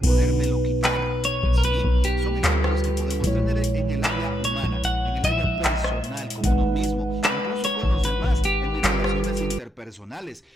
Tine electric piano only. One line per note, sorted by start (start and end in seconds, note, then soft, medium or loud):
0.01 2.38 B2 medium
0.01 2.39 B3 medium
0.05 2.40 D#4 medium
0.05 2.41 B4 medium
2.42 3.23 G3 medium
2.42 3.23 F4 medium
2.42 3.24 A4 medium
2.42 3.25 B4 medium
3.21 6.38 A#2 medium
3.21 6.39 G#3 medium
3.25 6.40 E4 medium
3.25 6.41 C#5 medium
6.41 8.78 G#3 medium
6.41 8.79 D#4 medium
6.45 8.81 B4 medium
6.45 8.80 F#5 medium
8.82 9.59 G3 medium
8.82 9.59 F4 medium
8.82 9.59 A4 medium
8.82 8.91 A#4 medium
8.92 9.59 B4 medium